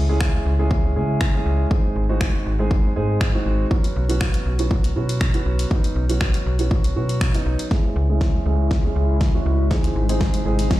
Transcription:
Already playing: C#2
0.09 G#3 C#4 E4 G#4
0.21 finger snap, kick
0.46 C#2
0.59 G#3 C#4 E4 G#4
0.71 kick
0.96 C#3 G#3 C#4 E4 G#4
1.21 finger snap, kick
1.34 G#3 C#4 E4 G#4
1.46 C#2
1.71 G#3 C4 D#4 G#4, kick
1.96 G#1
2.09 G#3 C4 D#4 F#4
2.21 finger snap, kick
2.46 G#1
2.59 G#3 C4 D#4 G#4
2.71 kick
2.96 G#2 G#3 C4 D#4 G#4
3.21 finger snap, kick
3.34 G#3 C4 D#4 F#4
3.46 G#1
3.71 F#3 B3 C#4 F#4, kick
3.84 closed hi-hat
3.96 B1
4.09 F#3 B3 C#4 F#4, closed hi-hat
4.21 finger snap, kick
4.34 closed hi-hat
4.46 B1
4.59 F#3 B3 C#4 F#4, closed hi-hat
4.71 kick
4.84 closed hi-hat
4.96 B2 F#3 B3 C#4 F#4
5.09 closed hi-hat
5.21 finger snap, kick
5.34 F#3 B3 C#4 F#4, closed hi-hat
5.46 B1
5.59 closed hi-hat
5.71 F#3 B3 C#4 D#4, kick
5.84 closed hi-hat
5.96 B1
6.09 F#3 B3 C#4 F#4, closed hi-hat
6.21 finger snap, kick
6.34 closed hi-hat
6.46 B1
6.59 F#3 B3 C#4 F#4, closed hi-hat
6.71 kick
6.84 closed hi-hat
6.96 B2 F#3 B3 C#4 F#4
7.09 closed hi-hat
7.21 finger snap, kick
7.34 F#3 B3 C#4 D#4, closed hi-hat
7.46 B1
7.59 closed hi-hat
7.71 C#3 G#3 C#4 E4 G#4, kick, snare
7.96 C#2
8.09 G#3 C#4 E4 G#4
8.21 kick, snare
8.46 C#2 G#3 C#4 E4 G#4
8.71 kick, snare
8.84 G#3 C#4 E4 G#4
8.96 C#2
9.21 kick, snare
9.34 G#3 C#4 E4 F#4
9.46 C#2
9.71 C3 G#3 C4 D#4 G#4, kick, snare
9.84 closed hi-hat
9.96 G#1
10.09 G#3 C4 D#4 G#4, closed hi-hat
10.21 kick, snare
10.34 closed hi-hat
10.46 G#1 G#3 C4 D#4 G#4
10.59 closed hi-hat
10.71 kick, snare

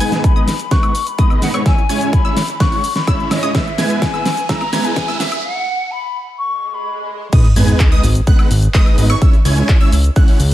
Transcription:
Already playing: G#5, riser
0.00 G#3 B3 D#4 B4 G#5 G#6, open hi-hat, shaker
0.12 snare, closed hi-hat, shaker
0.24 B5, kick, closed hi-hat, shaker
0.36 G#3 B3 D#4 B4 D#5 D#6, shaker
0.48 snare, open hi-hat, shaker
0.59 closed hi-hat, shaker
0.71 G#3 B3 D#4 B4 F#5 C#6 F#6, kick, snare, closed hi-hat, shaker
0.83 closed hi-hat, high woodblock, shaker
0.95 open hi-hat, shaker
1.07 B5, closed hi-hat, shaker
1.18 G#3 B3 D#4 B4 D#5 D#6, kick, closed hi-hat, shaker
1.30 high woodblock, shaker
1.42 F#5, snare, open hi-hat, shaker
1.54 G#3 B3 D#4 B4 C#5 C#6, closed hi-hat, high woodblock, shaker
1.66 G#3 C#4 E4 C#5 E5 G#5 E6, kick, snare, closed hi-hat, shaker
1.78 shaker
1.89 G#3 C#4 E4 C#5 G#5 G#6, open hi-hat, shaker
2.01 closed hi-hat, shaker
2.13 B5, kick, closed hi-hat, shaker
2.25 G#3 C#4 E4 C#5 E5 E6, shaker
2.37 snare, open hi-hat, shaker
2.48 closed hi-hat, shaker
2.60 G#3 C#4 E4 C#5 F#5 C#6 F#6, kick, snare, closed hi-hat, shaker
2.72 open hi-hat, shaker
2.84 open hi-hat, shaker
2.96 B5, snare, closed hi-hat, shaker
3.07 G#3 C#4 E4 C#5 E5 E6, kick, closed hi-hat, high woodblock, shaker
3.20 shaker
3.31 D#5, snare, open hi-hat, high woodblock, shaker
3.43 G#3 C#4 E4 C#5 D#5 D#6, closed hi-hat, shaker
3.55 G#3 B3 E4 B4 E5 E6, kick, snare, closed hi-hat, shaker
3.67 shaker
3.78 G#3 B3 E4 B4 G#5 G#6, snare, open hi-hat, shaker
3.90 closed hi-hat, shaker
4.02 G#5, kick, snare, closed hi-hat, shaker
4.14 G#3 B3 E4 B4 E5 E6, shaker
4.26 snare, open hi-hat, shaker
4.37 closed hi-hat, shaker
4.49 G#3 B3 E4 B4 E5 A#5 E6, kick, snare, closed hi-hat, shaker
4.61 closed hi-hat, high woodblock, shaker
4.73 G#3 B3 E4 B4 G#5 G#6, snare, open hi-hat, shaker
4.85 G#5, closed hi-hat, shaker
4.96 kick, snare, closed hi-hat, shaker
5.08 G#3 B3 E4 B4 E5 E6, high woodblock, shaker
5.20 E5, snare, open hi-hat, shaker
5.32 closed hi-hat, high woodblock, shaker
5.44 F#5
5.91 B5
6.38 C#6, swell
6.74 B5
7.33 G#3 B3 D#4 B4 D#5 D#6, kick, closed hi-hat, crash, sub drop, shaker
7.44 closed hi-hat, shaker
7.56 G#1 G#3 B3 D#4 B4 G#5 G#6, open hi-hat, shaker
7.68 closed hi-hat, shaker
7.80 kick, clap, closed hi-hat, shaker
7.92 G#3 B3 D#4 B4 D#5 D#6, closed hi-hat, shaker
8.04 G#1, open hi-hat, shaker
8.15 closed hi-hat, shaker
8.27 G#3 B3 D#4 B4 F#5 F#6, kick, closed hi-hat, shaker
8.39 closed hi-hat, high woodblock, shaker
8.51 G#1, open hi-hat, shaker
8.63 closed hi-hat, shaker
8.74 G#3 B3 D#4 B4 D#5 D#6, kick, clap, closed hi-hat, shaker
8.86 closed hi-hat, high woodblock, shaker
8.98 G#1, open hi-hat, shaker
9.10 G#3 B3 D#4 B4 C#5 C#6, closed hi-hat, high woodblock, shaker
9.22 G#3 C#4 E4 C#5 E5 E6, kick, closed hi-hat, shaker
9.33 closed hi-hat, shaker
9.45 C#2 G#3 C#4 E4 C#5 G#5 G#6, open hi-hat, shaker
9.57 closed hi-hat, shaker
9.69 kick, clap, closed hi-hat, shaker
9.81 G#3 C#4 E4 C#5 E5 E6, closed hi-hat, shaker
9.92 C#2, open hi-hat, shaker
10.04 closed hi-hat, shaker
10.16 G#3 C#4 E4 C#5 F#5 F#6, kick, closed hi-hat, shaker
10.28 open hi-hat, shaker
10.40 C#2, open hi-hat, shaker

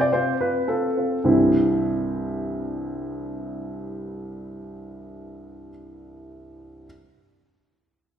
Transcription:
0.01 D5
0.13 C4 F4 C5
0.41 C4 F4 B4
0.68 C4 F4 A4
0.97 C4 F4
1.24 C2 G2 E3 G3 C4 E4

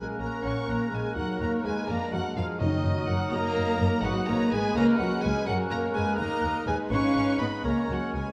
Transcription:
Already playing: G#3 A#3 C#4 G#4 A#4 F#6
0.16 A#1 A#3 A#4 C#5
0.20 A#5
0.42 A#1 C#4 C#5 F#5 C#6
0.66 A#1 A#3 A#4 C#5 A#5
0.90 A#1 G#3 G#4 B4 G#5
1.15 D#2 F#3 D#4 F#4 A#4 F#5
1.37 D#2 A#3 A#4 C#5
1.41 A#3 A#5
1.63 D#2 G#3 G#4 B4 G#5
1.87 F2 G#3 A#3 D4 A#4 D5 A#5 F6
2.11 F2 F#3 F#4 A#4 F#5
2.36 F2 F3 F4 G#4 F5
2.59 F#2 D#3 F#3 D#4 F#4 A#4 D#5 D#6
2.83 F#2
3.08 F#2 F#3 F#4 A#4 F#5
3.31 F#2 A#3 A#4 D#5 A#5
3.55 F#2
3.79 F#2
4.02 G#1 F#3 G#3 D#4 F#4 B4 F#5 D#6
4.26 G#1 A#3 A#4 C#5 A#5
4.50 G#1 G#3 G#4 B4 G#5
4.74 C#2 A#3 C#4 A#4 C#5 A#5 F6
4.98 C#2 F#3 F#4 A#4 F#5
5.22 C#2 G#3 G#4 B4 G#5
5.46 F#2 F#3 A#3 F#4 A#4 F#5 F#6
5.70 F#2 A#3 A#4 C#5 A#5
5.94 F#2 G#3 G#4 B4 G#5
6.18 D#2 A#3 D#4 A#4 D#5 A#5
6.42 D#2
6.66 D#2 G#3 G#4 B4 G#5
6.90 G#1 G#3 C#4 D#4 B4 C#5 F5 C#6 F#6
7.15 G#1
7.39 G#1 B3 B4 D#5 B5
7.63 C#2 G#3 A#3 C#4 A#4 C#5 A#5 F6
7.87 C#2 F#3 F#4 A#4 F#5
8.14 C#2 G#3 G#4 B4 G#5

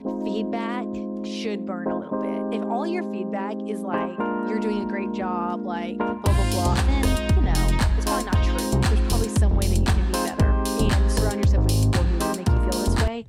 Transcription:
0.05 G#3 C4 D#4 F4 C5
0.19 D#4
1.86 G#3 C4 D#4 F4 C5
2.11 G#3 C4 D#4 G4 C5
3.93 G#3 C4 D#4 G4 C5
4.18 G#3 A#3 D4 F4 A#4
6.00 G#3 A#3 D4 F4 A#4
6.25 F1 G#3 C4 D#4 F4 C5, kick, closed hi-hat, crash, sub drop
6.52 open hi-hat
6.65 C2, closed hi-hat
6.77 kick, clap, closed hi-hat
7.03 F1 D#4, cross-stick, open hi-hat
7.17 closed hi-hat
7.29 F1, kick, closed hi-hat
7.43 F1
7.55 D#4, open hi-hat
7.68 D#4, closed hi-hat
7.81 F1, kick, clap, closed hi-hat
8.06 G#3 C4 D#4 F4 C5, open hi-hat
8.20 closed hi-hat
8.32 F1 G#3 C4 D#4 F4 C5, kick, closed hi-hat
8.47 D#4
8.59 open hi-hat
8.72 C2, closed hi-hat
8.84 kick, clap, closed hi-hat
9.10 F1, open hi-hat
9.24 closed hi-hat
9.36 kick, closed hi-hat
9.50 F1
9.62 open hi-hat
9.76 closed hi-hat
9.88 F1, kick, clap, closed hi-hat
10.13 G#3 C4 D#4 F4 C5, open hi-hat
10.27 closed hi-hat
10.38 G#1 G#3 C4 D#4 G4 C5, kick, closed hi-hat
10.65 open hi-hat
10.79 D#1, closed hi-hat
10.91 kick, clap, closed hi-hat
11.17 G#1, cross-stick, open hi-hat
11.31 closed hi-hat
11.43 G#1, kick, closed hi-hat
11.57 G#1
11.69 open hi-hat
11.83 closed hi-hat
11.94 G#1, kick, clap, closed hi-hat
12.20 G#3 C4 D#4 G4 C5, open hi-hat
12.34 closed hi-hat
12.46 A#1 G#3 A#3 D4 F4 A#4, kick, closed hi-hat
12.72 open hi-hat
12.86 F1, closed hi-hat
12.98 kick, clap, closed hi-hat

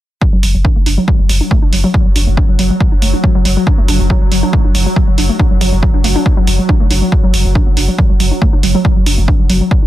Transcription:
0.21 F#3, kick
0.33 F#1 F#3
0.43 F#1 F#3, open hi-hat
0.54 F#1 F#3
0.65 D4, kick
0.76 F#1 A3
0.86 F#1 D4, open hi-hat
0.98 F#3
1.08 F#3, kick
1.19 F#1 F#3
1.29 F#1 F#3, open hi-hat
1.41 D4
1.51 A3, kick
1.62 F#1 D4
1.73 F#1 F#3, open hi-hat
1.84 F#3
1.94 F#3, kick
2.05 F#1 F#3
2.16 F#1 D4, open hi-hat
2.27 F#1 A3
2.37 D4, kick
2.49 F#1 F#3
2.59 F#1 F#3, open hi-hat
2.70 F#3
2.80 F#3, kick
2.92 F#1 D4
3.02 F#1 A3, open hi-hat
3.13 D4
3.24 F#3, kick
3.35 F#1 F#3
3.45 F#1 F#3, open hi-hat
3.57 F#3
3.67 D4, kick
3.78 F#1 A3
3.88 F#1 D4, open hi-hat
4.00 F#1 F#3
4.10 F#3, kick
4.21 F#1 F#3
4.32 F#1 F#3, open hi-hat
4.43 D4
4.53 A3, kick
4.64 F#1 D4
4.75 F#1 F#3, open hi-hat
4.86 F#3
4.96 F#3, kick
5.08 F#1 F#3
5.18 F#1 D4, open hi-hat
5.29 A3
5.39 D4, kick
5.51 F#1 F#3
5.61 F#1 F#3, open hi-hat
5.72 F#1 F#3
5.83 F#3, kick
5.94 F#1 D4
6.04 F#1 A3, open hi-hat
6.16 D4
6.26 F#3, kick
6.37 F#1 F#3
6.47 F#1 F#3, open hi-hat
6.59 F#3
6.69 D4, kick
6.80 F#1 A3
6.91 F#1 D4, open hi-hat
7.02 F#3
7.12 F#3, kick
7.24 F#1 F#3
7.34 F#1 F#3, open hi-hat
7.45 F#1 F#3
7.55 D4, kick
7.67 F#1 A3
7.77 F#1 D4, open hi-hat
7.88 F#3
7.99 F#3, kick
8.10 F#1 F#3
8.20 F#1 F#3, open hi-hat
8.31 D4
8.42 A3, kick
8.53 F#1 D4
8.63 F#1 F#3, open hi-hat
8.75 F#3
8.85 F#3, kick
8.96 F#1 F#3
9.06 F#1 D4, open hi-hat
9.18 F#1 A3
9.28 D4, kick
9.39 F#1 F#3
9.50 F#1 F#3, open hi-hat
9.61 F#3
9.71 F#3, kick
9.83 F#1 D4

